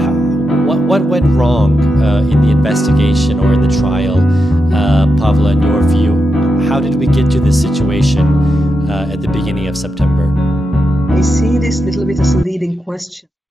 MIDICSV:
0, 0, Header, 1, 3, 480
1, 0, Start_track
1, 0, Key_signature, 2, "major"
1, 0, Tempo, 730816
1, 1522, Time_signature, 4, 2, 24, 8
1, 8166, End_track
2, 0, Start_track
2, 0, Title_t, "Clean electric guitar"
2, 0, Program_c, 0, 27
2, 0, Note_on_c, 0, 50, 84
2, 0, Note_on_c, 0, 55, 97
2, 0, Note_on_c, 0, 59, 89
2, 0, Note_on_c, 0, 64, 95
2, 312, Note_off_c, 0, 50, 0
2, 315, Note_on_c, 0, 50, 96
2, 321, Note_off_c, 0, 55, 0
2, 323, Note_off_c, 0, 59, 0
2, 323, Note_on_c, 0, 55, 88
2, 326, Note_on_c, 0, 59, 98
2, 328, Note_off_c, 0, 64, 0
2, 331, Note_on_c, 0, 64, 104
2, 797, Note_off_c, 0, 55, 0
2, 800, Note_on_c, 0, 55, 64
2, 806, Note_off_c, 0, 59, 0
2, 809, Note_on_c, 0, 59, 61
2, 813, Note_off_c, 0, 64, 0
2, 815, Note_on_c, 0, 64, 71
2, 835, Note_off_c, 0, 50, 0
2, 1161, Note_off_c, 0, 64, 0
2, 1168, Note_off_c, 0, 59, 0
2, 1169, Note_on_c, 0, 64, 75
2, 1173, Note_off_c, 0, 55, 0
2, 1176, Note_on_c, 0, 59, 73
2, 1181, Note_on_c, 0, 55, 58
2, 1516, Note_off_c, 0, 55, 0
2, 1516, Note_on_c, 0, 50, 62
2, 1520, Note_off_c, 0, 64, 0
2, 1523, Note_off_c, 0, 59, 0
2, 1524, Note_on_c, 0, 55, 74
2, 1531, Note_on_c, 0, 59, 71
2, 1539, Note_on_c, 0, 66, 71
2, 1747, Note_off_c, 0, 50, 0
2, 1754, Note_off_c, 0, 55, 0
2, 1755, Note_on_c, 0, 50, 77
2, 1759, Note_off_c, 0, 59, 0
2, 1762, Note_on_c, 0, 55, 87
2, 1763, Note_off_c, 0, 66, 0
2, 1766, Note_on_c, 0, 59, 89
2, 1771, Note_on_c, 0, 66, 106
2, 2241, Note_off_c, 0, 55, 0
2, 2244, Note_on_c, 0, 55, 87
2, 2246, Note_off_c, 0, 66, 0
2, 2247, Note_off_c, 0, 59, 0
2, 2249, Note_on_c, 0, 59, 96
2, 2255, Note_on_c, 0, 66, 101
2, 2714, Note_off_c, 0, 50, 0
2, 2716, Note_on_c, 0, 50, 68
2, 2729, Note_off_c, 0, 59, 0
2, 2729, Note_off_c, 0, 66, 0
2, 2732, Note_on_c, 0, 59, 61
2, 2735, Note_on_c, 0, 66, 66
2, 2755, Note_off_c, 0, 55, 0
2, 3082, Note_off_c, 0, 66, 0
2, 3089, Note_off_c, 0, 59, 0
2, 3090, Note_on_c, 0, 66, 76
2, 3091, Note_off_c, 0, 50, 0
2, 3097, Note_on_c, 0, 59, 70
2, 3101, Note_on_c, 0, 55, 68
2, 3107, Note_on_c, 0, 50, 59
2, 3429, Note_off_c, 0, 50, 0
2, 3436, Note_off_c, 0, 55, 0
2, 3437, Note_on_c, 0, 50, 60
2, 3440, Note_off_c, 0, 66, 0
2, 3444, Note_off_c, 0, 59, 0
2, 3444, Note_on_c, 0, 55, 67
2, 3451, Note_on_c, 0, 59, 66
2, 3456, Note_on_c, 0, 64, 68
2, 3670, Note_off_c, 0, 50, 0
2, 3677, Note_off_c, 0, 55, 0
2, 3678, Note_on_c, 0, 50, 88
2, 3682, Note_off_c, 0, 59, 0
2, 3685, Note_on_c, 0, 55, 92
2, 3687, Note_off_c, 0, 64, 0
2, 3690, Note_on_c, 0, 59, 95
2, 3695, Note_on_c, 0, 64, 100
2, 4153, Note_off_c, 0, 55, 0
2, 4154, Note_off_c, 0, 50, 0
2, 4156, Note_on_c, 0, 50, 95
2, 4159, Note_off_c, 0, 59, 0
2, 4161, Note_on_c, 0, 55, 96
2, 4164, Note_off_c, 0, 64, 0
2, 4167, Note_on_c, 0, 59, 87
2, 4172, Note_on_c, 0, 64, 94
2, 4640, Note_off_c, 0, 55, 0
2, 4645, Note_off_c, 0, 59, 0
2, 4648, Note_off_c, 0, 64, 0
2, 4648, Note_on_c, 0, 55, 65
2, 4652, Note_on_c, 0, 59, 73
2, 4660, Note_on_c, 0, 64, 63
2, 4680, Note_off_c, 0, 50, 0
2, 5004, Note_off_c, 0, 64, 0
2, 5011, Note_off_c, 0, 59, 0
2, 5012, Note_on_c, 0, 64, 62
2, 5016, Note_off_c, 0, 55, 0
2, 5019, Note_on_c, 0, 59, 69
2, 5024, Note_on_c, 0, 55, 66
2, 5027, Note_on_c, 0, 50, 57
2, 5353, Note_off_c, 0, 50, 0
2, 5361, Note_off_c, 0, 64, 0
2, 5361, Note_on_c, 0, 50, 83
2, 5365, Note_off_c, 0, 55, 0
2, 5365, Note_off_c, 0, 59, 0
2, 5367, Note_on_c, 0, 54, 85
2, 5372, Note_on_c, 0, 57, 85
2, 5376, Note_on_c, 0, 61, 90
2, 6078, Note_off_c, 0, 50, 0
2, 6080, Note_on_c, 0, 50, 65
2, 6083, Note_off_c, 0, 54, 0
2, 6088, Note_off_c, 0, 57, 0
2, 6090, Note_off_c, 0, 61, 0
2, 6091, Note_on_c, 0, 54, 67
2, 6098, Note_on_c, 0, 57, 68
2, 6104, Note_on_c, 0, 61, 72
2, 6202, Note_off_c, 0, 61, 0
2, 6209, Note_on_c, 0, 61, 50
2, 6213, Note_off_c, 0, 57, 0
2, 6214, Note_off_c, 0, 50, 0
2, 6219, Note_off_c, 0, 54, 0
2, 6221, Note_on_c, 0, 57, 47
2, 6232, Note_on_c, 0, 54, 40
2, 6555, Note_off_c, 0, 54, 0
2, 6561, Note_off_c, 0, 57, 0
2, 6561, Note_off_c, 0, 61, 0
2, 6562, Note_on_c, 0, 54, 63
2, 6569, Note_on_c, 0, 57, 66
2, 6576, Note_on_c, 0, 61, 57
2, 6794, Note_off_c, 0, 54, 0
2, 6801, Note_off_c, 0, 57, 0
2, 6802, Note_on_c, 0, 54, 70
2, 6808, Note_off_c, 0, 61, 0
2, 6809, Note_on_c, 0, 57, 66
2, 6816, Note_on_c, 0, 61, 69
2, 7038, Note_off_c, 0, 54, 0
2, 7044, Note_off_c, 0, 57, 0
2, 7046, Note_on_c, 0, 54, 70
2, 7050, Note_off_c, 0, 61, 0
2, 7052, Note_on_c, 0, 57, 68
2, 7059, Note_on_c, 0, 61, 72
2, 7278, Note_on_c, 0, 50, 84
2, 7279, Note_off_c, 0, 54, 0
2, 7282, Note_on_c, 0, 55, 70
2, 7284, Note_off_c, 0, 57, 0
2, 7286, Note_on_c, 0, 59, 83
2, 7289, Note_off_c, 0, 61, 0
2, 7291, Note_on_c, 0, 64, 86
2, 7997, Note_off_c, 0, 50, 0
2, 8000, Note_on_c, 0, 50, 63
2, 8006, Note_off_c, 0, 55, 0
2, 8008, Note_on_c, 0, 55, 72
2, 8011, Note_off_c, 0, 59, 0
2, 8014, Note_on_c, 0, 59, 77
2, 8019, Note_off_c, 0, 64, 0
2, 8021, Note_on_c, 0, 64, 77
2, 8123, Note_off_c, 0, 64, 0
2, 8131, Note_on_c, 0, 64, 60
2, 8135, Note_off_c, 0, 50, 0
2, 8137, Note_off_c, 0, 59, 0
2, 8139, Note_off_c, 0, 55, 0
2, 8144, Note_on_c, 0, 59, 50
2, 8166, Note_off_c, 0, 59, 0
2, 8166, Note_off_c, 0, 64, 0
2, 8166, End_track
3, 0, Start_track
3, 0, Title_t, "Picked electric bass"
3, 0, Program_c, 1, 34
3, 0, Note_on_c, 1, 40, 89
3, 773, Note_off_c, 1, 40, 0
3, 799, Note_on_c, 1, 37, 94
3, 992, Note_off_c, 1, 37, 0
3, 1038, Note_on_c, 1, 38, 89
3, 1232, Note_off_c, 1, 38, 0
3, 1277, Note_on_c, 1, 37, 81
3, 1471, Note_off_c, 1, 37, 0
3, 1522, Note_on_c, 1, 38, 100
3, 1714, Note_off_c, 1, 38, 0
3, 1895, Note_on_c, 1, 38, 100
3, 2173, Note_off_c, 1, 38, 0
3, 2243, Note_on_c, 1, 37, 97
3, 2434, Note_off_c, 1, 37, 0
3, 2484, Note_on_c, 1, 35, 88
3, 2675, Note_off_c, 1, 35, 0
3, 2723, Note_on_c, 1, 42, 95
3, 2915, Note_off_c, 1, 42, 0
3, 2962, Note_on_c, 1, 40, 95
3, 3154, Note_off_c, 1, 40, 0
3, 3203, Note_on_c, 1, 38, 82
3, 3395, Note_off_c, 1, 38, 0
3, 3445, Note_on_c, 1, 38, 102
3, 3742, Note_off_c, 1, 38, 0
3, 3817, Note_on_c, 1, 40, 85
3, 4618, Note_off_c, 1, 40, 0
3, 4645, Note_on_c, 1, 37, 95
3, 4836, Note_off_c, 1, 37, 0
3, 4881, Note_on_c, 1, 38, 99
3, 4987, Note_off_c, 1, 38, 0
3, 5124, Note_on_c, 1, 35, 82
3, 5229, Note_off_c, 1, 35, 0
3, 5255, Note_on_c, 1, 37, 93
3, 5342, Note_off_c, 1, 37, 0
3, 5367, Note_on_c, 1, 38, 104
3, 6059, Note_off_c, 1, 38, 0
3, 6089, Note_on_c, 1, 35, 86
3, 6471, Note_off_c, 1, 35, 0
3, 6565, Note_on_c, 1, 37, 82
3, 6949, Note_off_c, 1, 37, 0
3, 7048, Note_on_c, 1, 37, 75
3, 7239, Note_off_c, 1, 37, 0
3, 7286, Note_on_c, 1, 38, 97
3, 7979, Note_off_c, 1, 38, 0
3, 8003, Note_on_c, 1, 37, 89
3, 8166, Note_off_c, 1, 37, 0
3, 8166, End_track
0, 0, End_of_file